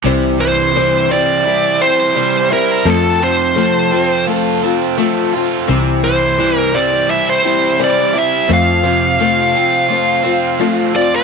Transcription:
0.04 2.83 C2 medium
0.04 0.39 C3 medium
0.04 0.40 E3 medium
0.04 0.40 G3 medium
0.04 0.40 C4 medium
0.04 0.39 E4 medium
0.04 0.38 C5 medium
0.39 0.74 E3 medium
0.39 0.74 G3 soft
0.39 0.75 C4 soft
0.39 0.75 E4 soft
0.39 0.75 C5 medium
0.39 1.13 C5 medium
0.75 1.10 C3 medium
0.75 1.10 E3 medium
0.75 1.10 G3 medium
0.75 1.11 C4 medium
0.75 1.11 E4 medium
0.75 1.09 C5 medium
1.10 1.44 G3 soft
1.10 1.45 C4 soft
1.10 1.46 E4 soft
1.10 1.45 C5 soft
1.10 1.83 D5 loud
1.46 1.81 G3 soft
1.46 1.81 C4 soft
1.46 1.81 E4 medium
1.46 1.79 C5 medium
1.81 2.15 G3 soft
1.81 2.15 C4 soft
1.81 2.15 E4 soft
1.81 2.16 C5 soft
1.81 2.52 C5 medium
2.15 2.51 C3 medium
2.15 2.51 E3 medium
2.15 2.51 G3 medium
2.15 2.51 C4 medium
2.15 2.50 E4 medium
2.15 2.49 C5 medium
2.50 2.85 G3 soft
2.50 2.84 C4 soft
2.50 2.85 E4 soft
2.50 2.88 A#4 medium
2.50 2.86 C5 soft
2.85 5.64 F2 medium
2.85 4.63 F2 medium
2.85 3.21 F3 medium
2.85 3.21 A3 medium
2.85 3.21 C4 medium
2.85 3.21 F4 medium
2.85 3.19 A4 medium
2.90 3.23 A4 medium
3.20 4.98 C3 medium
3.20 3.55 C4 soft
3.20 3.56 F4 soft
3.20 3.55 A4 soft
3.20 4.25 C5 medium
3.55 3.91 F3 medium
3.55 3.92 A3 medium
3.55 3.92 C4 medium
3.55 3.92 F4 medium
3.55 3.90 A4 medium
3.91 4.26 C4 soft
3.91 4.27 F4 soft
3.91 4.27 A4 soft
4.27 4.63 A3 medium
4.27 4.63 C4 soft
4.27 4.63 F4 medium
4.27 4.61 A4 medium
4.63 4.97 C4 soft
4.63 4.98 F4 soft
4.63 4.98 A4 medium
4.98 5.33 F3 medium
4.98 5.33 A3 medium
4.98 5.34 C4 medium
4.98 5.34 F4 medium
4.98 5.33 A4 medium
5.34 5.68 C4 soft
5.34 5.68 F4 soft
5.34 5.69 A4 medium
5.67 8.46 C2 medium
5.67 6.03 C3 medium
5.67 6.03 E3 medium
5.67 6.04 G3 medium
5.67 6.04 C4 loud
5.67 6.03 E4 medium
5.67 6.02 C5 medium
6.03 6.39 E3 medium
6.03 6.37 G3 soft
6.03 6.37 C4 soft
6.03 6.37 E4 soft
6.03 6.38 C5 medium
6.03 6.58 C5 medium
6.37 6.73 C3 medium
6.37 6.74 E3 medium
6.37 6.73 G3 medium
6.37 6.73 C4 medium
6.37 6.72 E4 medium
6.37 6.71 C5 medium
6.58 6.76 A#4 medium
6.72 7.05 G3 soft
6.72 7.07 C4 soft
6.72 7.07 E4 soft
6.72 7.08 C5 soft
6.72 7.10 D5 medium
7.06 7.43 G3 medium
7.06 7.44 C4 medium
7.06 7.44 E4 soft
7.06 7.42 C5 medium
7.06 7.26 E5 medium
7.30 7.77 C5 medium
7.43 7.78 G3 soft
7.43 7.78 C4 soft
7.43 7.78 E4 soft
7.43 7.78 C5 soft
7.78 8.14 C3 medium
7.78 8.14 E3 medium
7.78 8.14 G3 medium
7.78 8.14 C4 medium
7.78 8.13 E4 medium
7.78 8.12 C5 medium
7.84 8.18 D5 medium
8.13 8.48 G3 soft
8.13 8.47 C4 soft
8.13 8.49 E4 soft
8.13 8.49 C5 soft
8.18 8.49 E5 medium
8.48 10.24 F2 medium
8.48 11.24 F2 medium
8.48 8.84 F3 medium
8.48 8.84 A3 medium
8.48 8.84 C4 medium
8.48 8.84 F4 medium
8.48 8.82 C5 medium
8.53 10.93 F5 medium
8.83 10.59 C3 medium
8.83 9.19 C4 soft
8.83 9.20 F4 soft
8.83 9.19 C5 medium
9.20 9.55 F3 medium
9.20 9.55 A3 medium
9.20 9.55 C4 medium
9.20 9.55 F4 medium
9.20 9.53 C5 medium
9.55 9.89 C4 soft
9.55 9.90 F4 medium
9.55 9.90 C5 medium
9.89 10.25 A3 medium
9.89 10.25 C4 medium
9.89 10.24 F4 medium
9.89 10.23 C5 medium
10.24 10.59 C4 soft
10.24 10.59 F4 soft
10.24 10.60 C5 medium
10.59 10.94 F3 medium
10.59 10.95 A3 medium
10.59 10.95 C4 medium
10.59 10.93 F4 medium
10.59 10.92 C5 medium
10.93 11.24 C4 medium
10.93 11.24 F4 medium
10.93 11.24 C5 medium
10.93 11.13 D5 medium
11.16 11.24 C5 medium

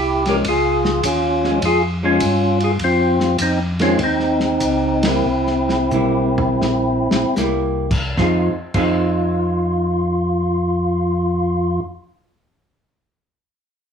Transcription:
0.00 0.43 C2 medium
0.00 0.24 E4 medium
0.00 0.27 G4 medium
0.26 0.43 F3 medium
0.26 0.43 G#3 medium
0.26 0.44 C#4 medium
0.26 0.37 G4 medium
0.26 0.37 A#4 loud
0.26 snare soft
0.26 ride soft
0.45 1.02 C#2 medium
0.45 1.01 F4 medium
0.45 1.07 G#4 medium
0.45 kick soft
0.45 ride medium
0.85 snare medium
1.03 1.60 D#2 medium
1.03 1.59 C#4 medium
1.03 1.59 F4 medium
1.03 kick soft
1.03 hi-hat pedal medium
1.03 ride medium
1.44 1.61 F3 medium
1.44 1.61 G#3 medium
1.44 1.62 C#4 medium
1.44 snare soft
1.62 2.20 F2 medium
1.62 1.83 F4 medium
1.62 1.83 G#4 loud
1.62 kick soft
1.62 ride medium
2.03 2.20 F3 medium
2.03 2.20 G#3 medium
2.03 2.20 C#4 medium
2.03 2.59 C#4 medium
2.03 2.63 F4 loud
2.20 2.78 G2 medium
2.20 kick soft
2.20 hi-hat pedal medium
2.20 ride medium
2.60 2.72 F4 medium
2.60 2.72 G#4 medium
2.60 ride soft
2.79 3.37 F2 medium
2.79 kick soft
2.79 ride medium
2.84 3.37 C4 medium
2.84 3.37 F4 medium
3.20 snare soft
3.38 3.97 F2 medium
3.38 3.60 C4 medium
3.38 3.59 D#4 medium
3.38 kick soft
3.38 hi-hat pedal medium
3.38 ride medium
3.79 3.97 D#3 medium
3.79 3.98 G#3 medium
3.79 3.98 C4 medium
3.79 3.99 C#4 medium
3.79 3.99 F4 medium
3.79 snare medium
3.79 ride soft
3.98 4.59 D#2 medium
3.98 kick soft
3.98 ride medium
4.03 5.02 C4 medium
4.03 5.09 D#4 medium
4.20 snare soft
4.40 snare soft
4.60 5.23 C#2 medium
4.60 kick soft
4.60 hi-hat pedal medium
4.60 ride medium
5.03 5.23 G3 medium
5.03 5.24 A#3 medium
5.03 5.24 E4 medium
5.03 snare medium
5.03 ride medium
5.07 7.35 C4 medium
5.07 7.35 E4 medium
5.25 5.90 C2 medium
5.47 snare soft
5.69 snare soft
5.91 6.60 B1 medium
5.91 7.03 G3 medium
5.91 7.03 A#3 medium
5.91 7.03 E4 medium
5.91 hi-hat pedal medium
5.91 high tom medium
6.38 floor tom medium
6.62 7.09 A#1 medium
6.62 snare medium
7.11 7.25 A#1 soft
7.11 snare medium
7.36 8.16 C2 medium
7.36 7.86 G3 medium
7.36 7.86 A#3 medium
7.36 7.86 E4 medium
7.36 snare medium
7.36 hi-hat pedal medium
7.91 kick medium
7.91 crash medium
8.17 8.49 F2 medium
8.17 8.52 F3 medium
8.17 8.53 C4 medium
8.17 8.53 D#4 medium
8.17 8.50 F4 medium
8.17 8.53 G#4 medium
8.17 kick medium
8.17 snare medium
8.74 11.80 F2 medium
8.74 11.84 F3 medium
8.74 11.85 C4 medium
8.74 11.86 D#4 medium
8.74 11.80 F4 medium
8.74 11.86 G#4 medium
8.74 kick medium
8.74 crash medium

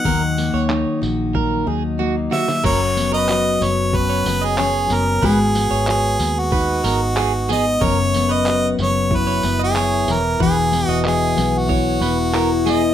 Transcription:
0.00 1.34 F#3 medium
0.00 0.12 B3 medium
0.00 0.69 D#4 medium
0.00 1.01 F#4 medium
0.00 0.67 F#5 loud
0.05 0.50 D#2 medium
0.05 2.64 D#3 medium
0.05 0.21 A#4 medium
0.05 kick loud
0.37 1.98 A#3 medium
0.37 tambourine medium
0.54 0.84 D#2 loud
0.54 0.99 C#5 medium
0.69 1.66 D#4 medium
0.69 clap loud
1.02 1.63 A#1 medium
1.02 2.64 F#4 medium
1.02 tambourine medium
1.35 4.85 F#3 medium
1.35 1.67 A#4 medium
1.35 kick loud
1.67 2.28 D#2 medium
1.67 2.32 D#4 medium
1.67 1.83 G#4 medium
1.99 2.70 A#3 medium
1.99 2.15 F#4 medium
2.31 2.47 F#4 medium
2.31 2.62 E5 loud
2.31 snare medium
2.48 snare medium
2.64 3.57 F#1 loud
2.64 5.23 F#2 medium
2.64 3.29 F#4 medium
2.64 2.79 A#4 medium
2.64 3.10 C#5 loud
2.64 kick loud
2.64 crash loud
2.97 3.60 B3 medium
2.97 tambourine medium
3.12 3.58 B4 medium
3.12 3.65 D#5 loud
3.29 5.23 F#4 medium
3.29 clap loud
3.61 4.22 F#1 loud
3.61 4.26 B3 medium
3.61 3.98 C#5 loud
3.61 tambourine medium
3.93 4.57 C#4 medium
3.93 4.47 B4 loud
3.93 kick loud
4.09 4.25 C#5 medium
4.26 4.87 F#1 loud
4.26 4.90 B3 medium
4.26 tambourine medium
4.42 4.95 G#4 loud
4.42 4.57 D#5 medium
4.58 5.29 C#4 medium
4.58 5.04 C#5 medium
4.58 clap loud
4.90 5.20 F#1 medium
4.90 5.55 B3 medium
4.90 5.27 A#4 loud
4.90 tambourine medium
5.22 5.67 G#1 loud
5.22 7.82 G#3 medium
5.22 5.88 F#4 medium
5.22 5.89 G#4 loud
5.22 5.38 B4 loud
5.22 kick loud
5.55 6.20 B3 medium
5.55 tambourine medium
5.71 6.16 G#1 loud
5.71 6.17 C#5 medium
5.87 7.83 F#4 medium
5.87 6.41 G#4 loud
5.87 clap loud
6.19 6.80 D#2 loud
6.19 6.85 B3 medium
6.19 tambourine medium
6.39 7.51 F#4 loud
6.52 7.16 D#4 medium
6.52 6.83 B4 medium
6.52 kick loud
6.84 7.77 G#1 loud
6.84 7.50 B3 medium
6.84 7.00 A#4 medium
6.84 tambourine medium
7.16 7.88 D#4 medium
7.16 7.32 G#4 medium
7.16 clap loud
7.49 8.15 B3 medium
7.49 7.64 G#4 medium
7.49 7.85 D#5 loud
7.49 tambourine medium
7.81 8.75 F#1 loud
7.81 10.15 F#2 medium
7.81 8.47 F#4 medium
7.81 7.97 A#4 medium
7.81 8.34 C#5 loud
7.81 kick loud
8.14 8.79 B3 medium
8.14 tambourine medium
8.29 8.75 B4 medium
8.29 8.68 D#5 loud
8.46 10.40 F#4 medium
8.46 clap loud
8.78 9.40 F#1 loud
8.78 9.44 B3 medium
8.78 9.18 C#5 loud
8.78 tambourine medium
9.11 9.76 E4 medium
9.11 kick loud
9.16 9.62 B4 loud
9.27 9.42 C#5 medium
9.43 10.04 F#1 loud
9.43 10.71 B3 medium
9.43 tambourine medium
9.59 9.75 D#5 medium
9.64 10.14 G#4 loud
9.76 10.44 E4 medium
9.76 10.21 C#5 medium
9.76 clap loud
10.08 10.38 E1 loud
10.08 10.40 E3 medium
10.08 tambourine medium
10.12 10.42 A#4 medium
10.40 10.85 E1 loud
10.40 12.94 E3 medium
10.40 11.04 F#4 medium
10.40 10.87 G#4 loud
10.40 10.56 B4 medium
10.40 kick loud
10.72 11.36 B3 medium
10.72 tambourine medium
10.87 11.33 E1 loud
10.87 11.02 F#4 loud
10.87 11.34 D#5 medium
11.05 12.94 F#4 medium
11.05 11.60 G#4 loud
11.05 clap loud
11.36 11.98 B1 loud
11.36 12.01 B3 medium
11.36 tambourine medium
11.58 12.73 F#4 loud
11.69 12.33 E4 medium
11.69 12.00 C#5 medium
11.69 kick loud
12.01 12.94 E1 loud
12.01 12.66 B3 medium
12.01 12.17 B4 medium
12.01 tambourine medium
12.34 12.94 E4 medium
12.34 12.49 A#4 medium
12.34 clap loud
12.66 12.94 B3 medium
12.66 12.82 G#4 medium
12.66 tambourine medium
12.71 12.94 D#5 medium

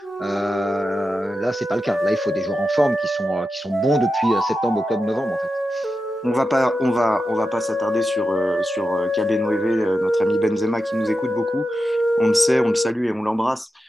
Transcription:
0.01 0.35 F#4 medium
0.33 0.66 G4 medium
0.64 1.27 A4 medium
1.25 1.86 B4 medium
1.85 2.17 D5 medium
2.16 2.48 C#5 medium
2.47 3.44 D5 medium
3.71 3.91 E5 medium
3.90 4.05 F#5 medium
4.03 4.15 G5 medium
4.14 4.25 A5 medium
4.24 4.32 B5 medium
4.31 4.42 C#6 medium
4.41 4.50 B5 medium
4.49 4.58 A5 soft
4.56 4.68 G5 soft
4.67 4.77 F#5 medium
4.75 4.90 E5 medium
4.88 4.99 D5 medium
5.00 5.86 C#5 medium
5.84 6.27 A4 medium
6.26 7.45 B4 medium
7.43 8.37 C#5 medium
8.36 8.66 D5 medium
8.64 9.47 C#5 medium
9.45 9.86 B4 medium
9.85 10.46 A#4 medium
10.77 11.09 C#5 medium
11.07 11.69 B4 medium
11.68 12.90 A#4 medium

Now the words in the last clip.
Là, c'est pas le cas. Là, il faut des joueurs en forme qui sont qui sont bons depuis septembre, octobre, novembre en fait. On va pas, on va, on va pas s'attarder sur euh, sur euh, euh, notre ami Benzema qui nous écoute beaucoup. On le sait, on le salue et on l'embrasse.